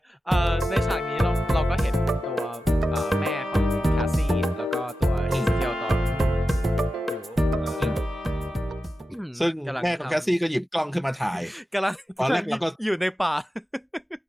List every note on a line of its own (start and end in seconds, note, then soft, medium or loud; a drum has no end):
0.31 0.64 F1 loud
0.31 2.34 A3 medium
0.31 0.73 F4 medium
0.31 2.34 F4 medium
0.31 0.44 F4 medium
0.31 0.73 A4 medium
0.31 2.34 A4 loud
0.31 0.43 A4 loud
0.31 0.73 C5 medium
0.31 0.73 E5 loud
0.31 kick loud
0.31 low conga medium
0.31 shaker medium
0.47 high bongo medium
0.61 0.73 A4 medium
0.61 0.73 C5 medium
0.61 open hi-hat medium
0.61 shaker medium
0.76 0.87 A1 medium
0.76 0.97 F4 medium
0.76 0.97 A4 medium
0.76 0.97 C5 medium
0.76 0.97 E5 medium
0.76 kick medium
0.76 cross-stick loud
0.76 shaker medium
0.90 high bongo medium
0.90 shaker medium
1.19 1.41 A1 loud
1.19 1.41 F4 medium
1.19 1.41 A4 medium
1.19 1.32 A#4 medium
1.19 1.41 C5 medium
1.19 1.31 D5 medium
1.19 1.41 E5 medium
1.19 kick medium
1.19 cross-stick medium
1.19 low bongo medium
1.19 shaker medium
1.35 shaker medium
1.49 1.82 F1 loud
1.49 1.71 F4 medium
1.49 1.71 A4 medium
1.49 1.71 C5 medium
1.49 1.71 E5 loud
1.49 kick loud
1.49 low conga medium
1.49 shaker medium
1.78 kick medium
1.78 cross-stick medium
1.78 open hi-hat medium
1.78 low conga medium
1.78 shaker medium
1.94 2.16 A1 medium
1.94 2.15 F4 medium
1.94 2.15 A4 medium
1.94 2.15 C5 medium
1.94 2.15 E5 medium
1.94 low bongo medium
1.94 shaker medium
2.07 2.30 A4 medium
2.07 2.30 D5 medium
2.07 high bongo medium
2.07 shaker medium
2.23 2.44 F4 medium
2.23 2.44 A4 medium
2.23 2.44 C5 medium
2.23 2.44 E5 medium
2.37 cross-stick medium
2.37 high bongo medium
2.37 shaker medium
2.53 shaker medium
2.67 3.00 D#2 loud
2.67 4.69 G3 medium
2.67 3.08 D#4 medium
2.67 4.69 D#4 medium
2.67 3.08 G4 medium
2.67 4.69 G4 loud
2.67 3.08 A#4 medium
2.67 3.08 D5 loud
2.67 kick loud
2.67 low conga medium
2.67 shaker medium
2.82 2.93 C5 medium
2.82 2.93 D#5 medium
2.82 high bongo medium
2.96 3.08 A#4 medium
2.96 3.08 D5 medium
2.96 open hi-hat medium
2.96 shaker medium
3.11 3.22 G2 medium
3.11 3.32 D#4 medium
3.11 3.32 G4 medium
3.11 3.32 A#4 medium
3.11 3.33 D5 medium
3.11 cross-stick loud
3.11 shaker medium
3.26 3.48 G4 medium
3.26 3.47 C5 medium
3.26 high bongo medium
3.26 shaker medium
3.54 3.77 G2 medium
3.54 3.77 D#4 medium
3.54 3.77 G4 medium
3.54 3.77 A#4 medium
3.54 3.77 D5 medium
3.54 kick loud
3.54 cross-stick medium
3.54 low bongo medium
3.54 shaker medium
3.71 shaker medium
3.84 4.17 D#2 medium
3.84 4.06 D#4 loud
3.84 4.06 G4 medium
3.84 4.06 A#4 medium
3.84 4.06 D5 loud
3.84 kick loud
3.84 low conga medium
3.84 shaker medium
4.00 4.11 G4 medium
4.00 4.10 A#4 medium
4.13 kick loud
4.13 open hi-hat medium
4.13 low conga medium
4.13 shaker medium
4.29 4.51 F2 loud
4.29 4.50 D#4 medium
4.29 4.40 F4 medium
4.29 4.50 G4 medium
4.29 4.40 A4 medium
4.29 4.50 A#4 medium
4.29 4.50 D5 medium
4.29 low bongo medium
4.29 shaker medium
4.43 4.65 D#4 medium
4.43 4.65 G4 medium
4.43 cross-stick loud
4.43 high bongo medium
4.43 shaker medium
4.58 4.79 D#4 medium
4.58 4.79 G4 medium
4.58 4.79 A#4 medium
4.58 4.80 D5 medium
4.73 cross-stick loud
4.73 high bongo medium
4.73 shaker medium
4.89 shaker medium
5.02 5.35 F1 loud
5.02 7.04 A3 medium
5.02 7.04 C4 medium
5.02 5.43 F4 medium
5.02 7.04 F4 loud
5.02 5.14 F4 medium
5.02 5.43 A4 medium
5.02 5.14 A4 loud
5.02 5.43 C5 medium
5.02 5.44 E5 loud
5.02 kick loud
5.02 low conga medium
5.02 shaker medium
5.17 high bongo medium
5.31 5.44 A4 medium
5.31 5.43 C5 medium
5.31 open hi-hat medium
5.31 shaker medium
5.47 5.57 A1 medium
5.47 5.68 F4 medium
5.47 5.68 A4 medium
5.47 5.68 C5 medium
5.47 5.68 E5 medium
5.47 kick loud
5.47 cross-stick loud
5.47 shaker medium
5.61 high bongo medium
5.61 shaker medium
5.89 6.12 A1 loud
5.89 6.12 F4 medium
5.89 6.12 A4 medium
5.89 6.02 A#4 medium
5.89 6.12 C5 medium
5.89 6.02 D5 medium
5.89 6.12 E5 medium
5.89 kick loud
5.89 cross-stick medium
5.89 low bongo medium
5.89 shaker medium
6.06 shaker medium
6.19 6.53 F1 loud
6.19 6.41 F4 medium
6.19 6.41 A4 medium
6.19 6.42 A4 medium
6.19 6.41 C5 medium
6.19 6.41 E5 loud
6.19 kick medium
6.19 low conga medium
6.19 shaker medium
6.49 kick medium
6.49 cross-stick medium
6.49 open hi-hat medium
6.49 low conga medium
6.49 shaker medium
6.64 6.86 A1 medium
6.64 6.85 F4 medium
6.64 6.85 A4 medium
6.64 6.85 C5 medium
6.64 6.85 E5 medium
6.64 low bongo medium
6.64 shaker medium
6.78 7.01 A4 medium
6.78 7.00 D5 medium
6.78 high bongo medium
6.78 shaker medium
6.94 7.15 F4 medium
6.94 7.15 A4 medium
6.94 7.15 C5 medium
6.94 7.15 E5 medium
7.08 cross-stick medium
7.08 high bongo medium
7.08 shaker medium
7.24 shaker medium
7.37 7.70 D#2 loud
7.37 9.39 G3 medium
7.37 7.79 D#4 loud
7.37 9.40 D#4 medium
7.37 7.79 G4 medium
7.37 9.40 G4 loud
7.37 7.79 A#4 medium
7.37 7.79 D5 loud
7.37 kick loud
7.37 low conga medium
7.37 shaker medium
7.52 7.64 C5 medium
7.52 7.63 D#5 medium
7.52 high bongo medium
7.66 7.79 A#4 medium
7.66 7.78 D5 medium
7.66 open hi-hat medium
7.66 shaker medium
7.82 7.93 D2 loud
7.82 8.03 D#4 medium
7.82 8.03 G4 medium
7.82 8.03 A#4 medium
7.82 8.03 D5 medium
7.82 cross-stick loud
7.82 shaker medium
7.96 8.18 G4 medium
7.96 8.18 C5 medium
7.96 kick loud
7.96 high bongo medium
7.96 shaker medium
8.25 8.47 D2 medium
8.25 8.47 D#4 medium
8.25 8.47 G4 medium
8.25 8.47 A#4 medium
8.25 8.47 D5 medium
8.25 kick loud
8.25 cross-stick medium
8.25 low bongo medium
8.25 shaker medium
8.41 shaker medium
8.55 8.88 A#1 loud
8.55 8.77 D#4 medium
8.55 8.77 G4 medium
8.55 8.77 A#4 medium
8.55 8.77 D5 loud
8.55 kick loud
8.55 low conga medium
8.55 shaker medium
8.71 8.82 G4 medium
8.71 8.81 A#4 medium
8.84 kick medium
8.84 open hi-hat medium
8.84 low conga medium
8.84 shaker medium
8.99 9.22 D2 medium
8.99 9.21 D#4 medium
8.99 9.11 F4 medium
8.99 9.21 G4 medium
8.99 9.10 A4 medium
8.99 9.21 A#4 medium
8.99 9.21 D5 medium
8.99 low bongo medium
8.99 shaker medium
9.13 9.36 D#4 medium
9.13 9.36 G4 medium
9.13 cross-stick loud
9.13 high bongo medium
9.13 shaker medium
9.29 9.50 D#4 medium
9.29 9.50 G4 medium
9.29 9.50 A#4 medium
9.29 9.50 D5 medium
9.44 cross-stick loud
9.44 high bongo medium
9.44 shaker medium
9.59 shaker medium